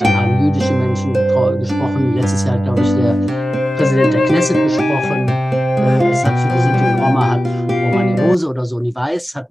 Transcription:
0.05 G2 G5
0.60 C4
1.15 C5
1.69 D4
2.22 G2
2.77 B3 D4
3.28 C3 C5
3.53 C4
3.79 G3
4.04 D#4
4.29 G4
4.54 D#4
4.78 G4 G#5
5.03 G3
5.27 C3 G5
5.52 C4
5.77 G#3
6.00 F4 F5
6.24 B2 G5
6.50 F3
6.74 G3
6.98 F4
7.21 G4
7.45 F4
7.68 G4 F5
7.93 G3
8.17 F3 D5

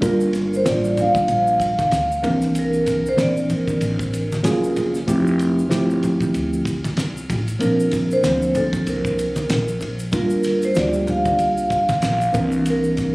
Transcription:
0.01 G1 G3 A#3 D4 F4 A#4, kick, ride, shaker
0.05 A#4
0.21 shaker
0.33 snare, ride, shaker
0.53 C5, shaker
0.65 A1 G3 A#3 D4 F4 C5 D5, snare, hi-hat pedal, ride, shaker
0.84 shaker
0.97 F5, ride, low conga, shaker
1.15 muted upright bass stroke, kick, ride, high conga, shaker
1.28 A#1, ride, high conga, shaker
1.47 shaker
1.60 kick, ride, shaker
1.79 kick, snare, ride, high conga, shaker
1.91 D2, snare, hi-hat pedal, ride, shaker
2.12 shaker
2.22 C2 E3 A#3 C4 D4 A#4, kick, ride, low conga, shaker
2.42 snare, ride, shaker
2.55 A#4, ride, shaker
2.73 shaker
2.86 kick, snare, ride, shaker
3.06 C5, shaker
3.16 A#1 E3 A#3 C4 D4 A#4, snare, hi-hat pedal, ride, shaker
3.22 D5
3.37 shaker
3.50 A#4, ride, low conga, shaker
3.68 muted upright bass stroke, kick, high conga, shaker
3.81 A1, ride, high conga, shaker
3.99 kick, shaker
4.13 ride, shaker
4.32 snare, high conga, shaker
4.43 F#1 F#3 A3 C#4 F4 G#4, snare, hi-hat pedal, ride, shaker
4.50 A#3
4.64 shaker
4.76 ride, low conga, shaker
4.95 snare, shaker
5.07 F1 F3 A3 C4 E4 G4, kick, ride, shaker
5.27 shaker
5.39 ride, shaker
5.59 shaker
5.69 G1 F3 A3 C4 E4 G4, snare, hi-hat pedal, ride, shaker
5.90 shaker
6.03 ride, low conga, shaker
6.21 muted upright bass stroke, kick, high conga, shaker
6.34 D2, ride, high conga, shaker
6.53 shaker
6.65 kick, ride, shaker
6.84 kick, snare, ride, high conga, shaker
6.97 C2, snare, hi-hat pedal, ride, shaker
7.17 shaker
7.30 A1, kick, ride, low conga, shaker
7.48 ride, shaker
7.59 A#1 F3 A#3 C4 D4 A#4, ride, shaker
7.80 shaker
7.91 kick, snare, ride, shaker
8.11 C5, shaker
8.23 D2 F3 A#3 C4 D4 C5, snare, hi-hat pedal, ride, shaker
8.42 shaker
8.55 A4, ride, low conga, shaker
8.73 muted upright bass stroke, kick, ride, high conga, shaker
8.87 C2 A#4, ride, high conga, shaker
9.05 kick, shaker
9.19 ride, shaker
9.36 ride, high conga, shaker
9.50 A#1, snare, hi-hat pedal, ride, low conga, shaker
9.68 shaker
9.81 ride, low conga, shaker
9.99 ride, shaker
10.12 G1 G3 A#3 D4 F4 A#4, kick, ride, shaker
10.30 shaker
10.43 snare, ride, shaker
10.62 C5, ride, shaker
10.75 D2 G3 A#3 D4 F4 F#4 D5, snare, hi-hat pedal, ride, shaker
10.83 G4
10.93 shaker
11.07 F5, ride, low conga, shaker
11.25 kick, ride, high conga, shaker
11.39 C2, ride, high conga, shaker
11.57 shaker
11.70 kick, ride, shaker
11.89 kick, snare, ride, high conga, shaker
12.02 A#1, snare, hi-hat pedal, ride, shaker
12.21 shaker
12.32 C2 E3 A#3 C4 D4 A#4, kick, ride, low conga, shaker
12.52 shaker
12.66 ride, shaker
12.70 A#4
12.84 shaker
12.97 kick, snare, ride, shaker

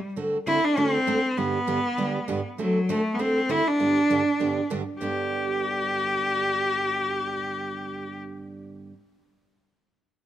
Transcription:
0.16 D3 A3 C4 F#4 A4
0.47 D3 A3 C4 E4 F#4 A4
0.65 D4
0.77 D3 A3 C4 F#4 A4
1.07 D3 A3 C4 F#4 A4
1.37 G2 D3 G3 B3 D4 G4
1.67 G2 D3 G3 B3 D4 G4
1.98 G2 D3 G3 B3 D4 G4
2.28 G2 D3 G3 B3 D4 G4
2.58 D3 F#3 A3 C4 F#4 A4
2.89 D3 A3 C4 F#4 A4
3.14 B3
3.19 D3 A3 C4 F#4 A4
3.49 D3 A3 C4 E4 F#4 A4
3.68 D4
3.79 G2 D3 G3 B3 D4 G4
4.10 G2 D3 G3 B3 D4 G4
4.40 G2 D3 G3 B3 D4 G4
4.70 G2 D3 G3 B3 D4 G4
5.01 G2 D3 G3 B3 D4 G4

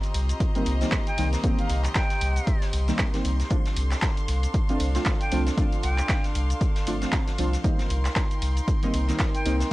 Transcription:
Already playing: C4 F4 G4 D#5 A#5 C6
0.03 closed hi-hat, cabasa
0.14 C2, closed hi-hat, open hi-hat
0.29 closed hi-hat, cabasa
0.40 kick, closed hi-hat, cabasa
0.55 D#3 G3 A#3 C4 D#4, closed hi-hat, cabasa
0.66 C2, closed hi-hat, open hi-hat
0.81 D#3 G3 A#3 C4 D#4, snare, closed hi-hat, cabasa
0.92 kick, snare, clap, closed hi-hat, cabasa
1.07 G5, closed hi-hat, cabasa
1.17 C2 D#3 G3 A#3 C4 D#4, closed hi-hat, open hi-hat
1.33 snare, closed hi-hat, cabasa
1.43 D#3 G3 A#3 C4 D#4, kick, closed hi-hat, cabasa
1.59 F5, closed hi-hat, cabasa
1.69 C2, closed hi-hat, open hi-hat
1.84 clap, closed hi-hat, cabasa
1.95 G5, kick, snare, clap, closed hi-hat, cabasa
2.10 snare, closed hi-hat, cabasa
2.21 C2, closed hi-hat, open hi-hat
2.36 closed hi-hat, cabasa
2.47 kick, closed hi-hat, cabasa
2.62 snare, open hi-hat, cabasa
2.73 C2, closed hi-hat, open hi-hat
2.88 D#3 G3 A#3 C4 D#4, snare, closed hi-hat, cabasa
2.99 kick, snare, clap, closed hi-hat, cabasa
3.14 D#3 G3 A#3 C4 D#4, snare, closed hi-hat, cabasa
3.25 C2, closed hi-hat, open hi-hat
3.40 snare, closed hi-hat, cabasa
3.50 F3 A3 C4 D4 F4, kick, closed hi-hat, cabasa
3.66 snare, closed hi-hat, cabasa
3.77 C2 A4, closed hi-hat, open hi-hat
3.91 snare, clap, closed hi-hat, cabasa
4.01 F5 C6, kick, snare, clap, closed hi-hat, cabasa
4.17 closed hi-hat, cabasa
4.28 C2, closed hi-hat, open hi-hat
4.43 closed hi-hat, cabasa
4.54 kick, closed hi-hat, cabasa
4.69 F3 A3 C4 D4 F4, closed hi-hat, cabasa
4.80 C2, closed hi-hat, open hi-hat
4.95 F3 A3 C4 D4 F4, snare, closed hi-hat, cabasa
5.05 kick, snare, clap, closed hi-hat, cabasa
5.21 G5, closed hi-hat, cabasa
5.32 C2 F3 A3 C4 D4 F4, closed hi-hat, open hi-hat
5.47 snare, closed hi-hat, cabasa
5.57 F3 A3 C4 D4 F4, kick, closed hi-hat, cabasa
5.72 closed hi-hat, cabasa
5.83 C2 G5, closed hi-hat, open hi-hat
5.98 clap, closed hi-hat, cabasa
6.09 kick, snare, clap, closed hi-hat, cabasa
6.24 snare, closed hi-hat, cabasa
6.35 C2, closed hi-hat, open hi-hat
6.50 closed hi-hat, cabasa
6.61 kick, closed hi-hat, cabasa
6.76 snare, open hi-hat, cabasa
6.87 G1 F3 A3 C4 D4 F4, closed hi-hat, open hi-hat
7.02 F3 A3 C4 D4 F4, snare, closed hi-hat, cabasa
7.12 kick, snare, clap, closed hi-hat, cabasa
7.27 snare, closed hi-hat, cabasa
7.38 C2 F3 A3 C4 D4 F4, closed hi-hat, open hi-hat
7.53 snare, closed hi-hat, cabasa
7.64 D#3 G3 A#3 C4 D#4 C6, kick, closed hi-hat, cabasa
7.75 A#4
7.79 snare, closed hi-hat, cabasa
7.90 C2, closed hi-hat, open hi-hat
8.05 snare, clap, closed hi-hat, cabasa
8.16 kick, snare, clap, closed hi-hat, cabasa
8.26 G5
8.31 closed hi-hat, cabasa
8.42 C2, closed hi-hat, open hi-hat
8.57 closed hi-hat, cabasa
8.68 kick, closed hi-hat, cabasa
8.83 D#3 G3 A#3 C4 D#4, closed hi-hat, cabasa
8.94 C2, closed hi-hat, open hi-hat
9.08 D#3 G3 A#3 C4 D#4, snare, closed hi-hat, cabasa
9.19 kick, snare, clap, closed hi-hat, cabasa
9.34 G5, closed hi-hat, cabasa
9.45 C2 D#3 G3 A#3 C4 D#4, closed hi-hat, open hi-hat
9.60 snare, closed hi-hat, cabasa

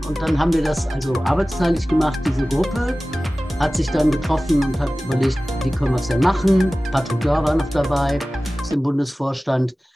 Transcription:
Already playing: G1 B2 D3 G3 D4 G4
0.03 open hi-hat
0.16 B4, closed hi-hat
0.28 kick, clap, closed hi-hat
0.41 D1 B4
0.52 open hi-hat
0.65 G5, closed hi-hat
0.77 F1 G#2 C3 F3 C4 F4 G#4 F5 C6, kick, closed hi-hat
0.90 G5, closed hi-hat
1.02 open hi-hat
1.15 F2 F3 C4 F4 G#4 C5 F5, closed hi-hat
1.27 kick, clap, closed hi-hat
1.40 G5
1.52 F1 F3 C4 F4 G#4 F5, open hi-hat
1.65 G5, closed hi-hat
1.76 kick, closed hi-hat
1.89 F1 F3 C4 F4 G#4 C5 F5
2.01 open hi-hat
2.14 G5, closed hi-hat
2.26 F3 C4 F4 G#4 D#5, kick, clap, closed hi-hat
2.39 F1 G5
2.51 open hi-hat
2.64 C5, closed hi-hat
2.76 F1 F3 C4 D#4 F4 G#4 F5, kick, closed hi-hat
2.88 G5, closed hi-hat
3.00 open hi-hat
3.13 F2 F3 C4 F4 G#4 F5 G5, closed hi-hat
3.25 kick, clap, closed hi-hat
3.38 C5
3.50 F1 F3 C4 F4 G#4 F5, kick, open hi-hat
3.63 G5, closed hi-hat
3.75 kick, closed hi-hat
3.88 F1 F3 C4 F4 G#4 F5 G5
4.00 open hi-hat
4.12 C5, closed hi-hat
4.24 F3 C4 F4 G#4 D#5, kick, clap, closed hi-hat
4.37 F1 G5
4.49 open hi-hat
4.62 G5, closed hi-hat
4.74 A#1 A#2 D3 D4 F4 A#4 F5, kick, closed hi-hat
4.87 C5, closed hi-hat
4.99 open hi-hat
5.12 A#2 D4 F4 A#4 F5 G5, closed hi-hat
5.24 kick, clap, closed hi-hat
5.36 G5
5.48 A#1 A#2 D4 F4 A#4 F5, open hi-hat
5.61 C5, closed hi-hat
5.73 kick, closed hi-hat
5.86 A#1 A#2 D4 F4 A#4 F5 G5
5.98 open hi-hat
6.11 G5, closed hi-hat
6.23 A#2 D4 F4 A#4 D5, kick, clap, closed hi-hat
6.36 A#1 C5
6.47 open hi-hat
6.60 G5, closed hi-hat
6.72 A#1 A#2 D4 F4 A#4 F5, kick, closed hi-hat
6.85 G5, closed hi-hat
6.97 open hi-hat
7.10 A#2 D4 F4 A#4 C5 F5, closed hi-hat
7.22 kick, clap, closed hi-hat
7.35 G5
7.47 A#1 A#2 D4 F4 A#4 F5, kick, open hi-hat
7.60 G5, closed hi-hat
7.71 closed hi-hat
7.84 A#1 A#2 D4 F4 A#4 C5 F5, clap, open hi-hat
7.96 open hi-hat
8.09 G5, closed hi-hat
8.21 A#2 D4 F4 A#4 D5, clap, closed hi-hat
8.34 A#1 G5
8.46 snare, open hi-hat
8.59 C5, closed hi-hat

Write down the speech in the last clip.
Und dann haben wir das also arbeitsteilig gemacht. Diese Gruppe hat sich dann getroffen und hat überlegt, wie können wir es denn machen. Patrick Dörr war noch dabei aus dem Bundesvorstand.